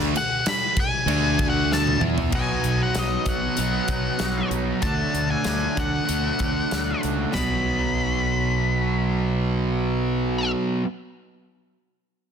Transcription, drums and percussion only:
0.16 crash
0.46 snare, crash
0.77 kick, crash
1.08 crash
1.39 kick, crash
1.72 snare
1.87 high tom
2.01 mid tom
2.18 floor tom
2.32 kick, crash
2.64 closed hi-hat
2.95 snare, closed hi-hat
3.26 kick, closed hi-hat
3.57 closed hi-hat
3.88 kick, closed hi-hat
4.19 snare, closed hi-hat
4.51 closed hi-hat
4.82 kick, closed hi-hat
5.15 closed hi-hat
5.44 snare, closed hi-hat
5.77 kick, closed hi-hat
6.09 closed hi-hat
6.39 kick, closed hi-hat
6.71 snare, closed hi-hat
7.03 closed hi-hat
7.34 snare, floor tom

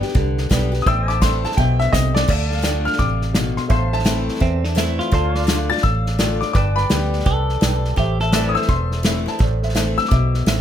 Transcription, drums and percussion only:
0.02 snare
0.08 snare
0.15 kick, snare
0.38 snare
0.51 kick, snare, hi-hat pedal
0.74 snare
0.80 snare
0.86 kick, snare
1.09 snare
1.22 kick, snare, hi-hat pedal
1.45 snare
1.51 snare
1.58 kick, snare
1.80 snare
1.93 kick, snare, hi-hat pedal
2.16 snare
2.29 kick, snare, crash
2.51 snare
2.57 snare
2.64 snare, hi-hat pedal
2.86 snare
2.93 snare
2.99 kick, snare
3.22 snare
3.35 snare, hi-hat pedal
3.57 snare
3.70 kick, snare
3.93 snare
3.99 snare
4.06 snare, hi-hat pedal
4.28 snare
4.35 snare
4.41 kick, snare
4.64 snare
4.77 snare, hi-hat pedal
4.99 snare
5.12 kick, snare
5.35 snare
5.42 snare
5.48 snare, hi-hat pedal
5.71 snare
5.78 snare
5.84 kick, snare
6.06 snare
6.19 snare, hi-hat pedal
6.42 snare
6.54 kick, snare
6.77 snare
6.90 snare, hi-hat pedal
7.13 snare
7.20 snare
7.26 kick, snare
7.49 snare
7.62 snare, hi-hat pedal
7.85 snare
7.97 kick, snare
8.20 snare
8.33 snare, hi-hat pedal
8.56 snare
8.62 snare
8.68 kick, snare
8.92 snare
9.04 snare, hi-hat pedal
9.27 snare
9.40 kick, snare
9.63 snare
9.69 snare
9.76 snare, hi-hat pedal
9.98 snare
10.05 snare
10.11 kick, snare
10.34 snare
10.47 snare, hi-hat pedal

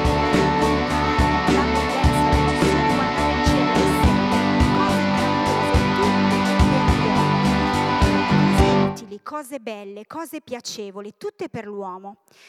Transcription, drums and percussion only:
0.05 kick, closed hi-hat
0.33 snare, closed hi-hat
0.62 closed hi-hat
0.90 closed hi-hat
1.19 kick, closed hi-hat
1.47 snare, closed hi-hat
1.75 closed hi-hat
1.89 closed hi-hat
2.04 kick, closed hi-hat
2.32 kick, closed hi-hat
2.61 snare, closed hi-hat
2.89 closed hi-hat
3.18 closed hi-hat
3.46 kick, closed hi-hat
3.75 snare, closed hi-hat
4.03 kick, closed hi-hat
4.32 closed hi-hat
4.60 kick, closed hi-hat
4.89 closed hi-hat
5.17 closed hi-hat
5.46 closed hi-hat
5.74 kick, closed hi-hat
6.02 closed hi-hat
6.31 closed hi-hat
6.45 closed hi-hat
6.59 kick, closed hi-hat
6.88 kick, closed hi-hat
7.17 closed hi-hat
7.45 closed hi-hat
7.74 closed hi-hat
8.02 kick, closed hi-hat
8.30 high tom
8.58 kick, crash

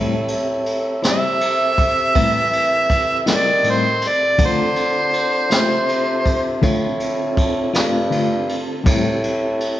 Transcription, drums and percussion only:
0.28 ride
0.66 ride
1.03 snare, ride
1.41 ride
1.78 kick, ride
2.15 kick, ride
2.53 ride
2.90 kick, ride
3.26 snare, ride
3.64 ride
4.01 snare, ride
4.38 kick, ride
4.76 ride
5.13 ride
5.50 snare, ride
5.89 ride
6.26 kick, ride
6.63 kick, snare, ride
7.00 ride
7.37 kick, ride
7.74 snare, ride
8.12 ride
8.49 ride
8.86 kick, ride
9.23 ride
9.60 ride

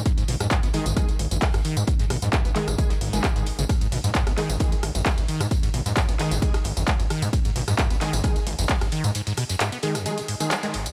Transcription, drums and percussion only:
0.06 kick, closed hi-hat, tambourine
0.18 closed hi-hat, tambourine
0.28 snare, closed hi-hat, open hi-hat
0.40 cross-stick, snare, closed hi-hat, tambourine
0.51 kick, snare, clap, closed hi-hat, tambourine
0.63 closed hi-hat, tambourine
0.73 closed hi-hat, open hi-hat
0.86 closed hi-hat, tambourine
0.97 kick, cross-stick, closed hi-hat, tambourine
1.09 closed hi-hat, tambourine
1.19 closed hi-hat, open hi-hat
1.31 closed hi-hat, tambourine
1.42 kick, snare, clap, closed hi-hat, open hi-hat, tambourine
1.54 cross-stick, closed hi-hat, tambourine
1.65 closed hi-hat, open hi-hat
1.77 closed hi-hat, tambourine
1.87 kick, closed hi-hat, tambourine
1.99 snare, closed hi-hat, tambourine
2.10 cross-stick, closed hi-hat, open hi-hat
2.22 snare, closed hi-hat, tambourine
2.33 kick, snare, clap, closed hi-hat, tambourine
2.45 closed hi-hat, tambourine
2.55 snare, clap, closed hi-hat, open hi-hat
2.68 cross-stick, closed hi-hat, tambourine
2.78 kick, closed hi-hat, tambourine
2.90 snare, closed hi-hat, tambourine
3.01 open hi-hat
3.13 closed hi-hat, tambourine
3.24 kick, cross-stick, snare, clap, closed hi-hat, tambourine
3.36 closed hi-hat, tambourine
3.46 closed hi-hat, open hi-hat
3.59 closed hi-hat, tambourine
3.69 kick, cross-stick, closed hi-hat, ride, tambourine
3.81 closed hi-hat, ride, tambourine
3.92 snare, closed hi-hat, open hi-hat, ride
4.04 snare, closed hi-hat, ride, tambourine
4.15 kick, snare, clap, closed hi-hat, ride, tambourine
4.27 cross-stick, closed hi-hat, ride, tambourine
4.38 snare, clap, closed hi-hat, open hi-hat, ride
4.50 closed hi-hat, ride, tambourine
4.60 kick, closed hi-hat, ride, tambourine
4.72 closed hi-hat, ride, tambourine
4.83 cross-stick, closed hi-hat, open hi-hat, ride
4.95 closed hi-hat, ride, tambourine
5.05 kick, snare, clap, closed hi-hat, open hi-hat, ride, tambourine
5.18 closed hi-hat, ride, tambourine
5.28 closed hi-hat, open hi-hat, ride
5.41 cross-stick, closed hi-hat, ride, tambourine
5.51 kick, closed hi-hat, ride, tambourine
5.63 snare, closed hi-hat, ride, tambourine
5.74 closed hi-hat, open hi-hat, ride
5.86 snare, closed hi-hat, ride, tambourine
5.97 kick, cross-stick, snare, clap, closed hi-hat, ride, tambourine
6.09 closed hi-hat, ride, tambourine
6.19 clap, closed hi-hat, open hi-hat, ride
6.31 snare, closed hi-hat, ride, tambourine
6.42 kick, closed hi-hat, ride, tambourine
6.54 cross-stick, snare, closed hi-hat, ride, tambourine
6.64 closed hi-hat, open hi-hat, ride
6.77 closed hi-hat, ride, tambourine
6.88 kick, snare, clap, closed hi-hat, ride, tambourine
7.00 closed hi-hat, ride, tambourine
7.10 cross-stick, closed hi-hat, open hi-hat, ride
7.22 closed hi-hat, ride, tambourine
7.33 kick, closed hi-hat, ride, tambourine
7.45 closed hi-hat, ride, tambourine
7.56 snare, closed hi-hat, open hi-hat, ride
7.68 cross-stick, snare, closed hi-hat, ride, tambourine
7.78 kick, snare, clap, closed hi-hat, ride, tambourine
7.90 closed hi-hat, ride, tambourine
8.01 snare, clap, closed hi-hat, open hi-hat, ride
8.13 closed hi-hat, ride, tambourine
8.24 kick, cross-stick, closed hi-hat, ride, tambourine
8.36 closed hi-hat, ride, tambourine
8.47 closed hi-hat, open hi-hat, ride
8.59 closed hi-hat, ride, tambourine
8.69 kick, snare, clap, closed hi-hat, open hi-hat, ride, tambourine
8.81 cross-stick, closed hi-hat, ride, tambourine
8.92 closed hi-hat, open hi-hat, ride
9.04 closed hi-hat, ride, tambourine
9.15 closed hi-hat, ride, tambourine
9.27 snare, closed hi-hat, ride, tambourine
9.37 cross-stick, closed hi-hat, open hi-hat, ride
9.49 snare, closed hi-hat, ride, tambourine
9.60 snare, clap, closed hi-hat, ride, tambourine
9.72 closed hi-hat, ride, tambourine
9.83 closed hi-hat, open hi-hat, ride
9.95 cross-stick, snare, closed hi-hat, ride, tambourine
10.06 closed hi-hat, ride, tambourine
10.18 closed hi-hat, ride, tambourine
10.28 open hi-hat, ride
10.40 closed hi-hat, ride, tambourine
10.51 cross-stick, snare, clap, closed hi-hat, ride, tambourine
10.63 closed hi-hat, ride, tambourine
10.74 closed hi-hat, open hi-hat, ride
10.86 closed hi-hat, ride, tambourine

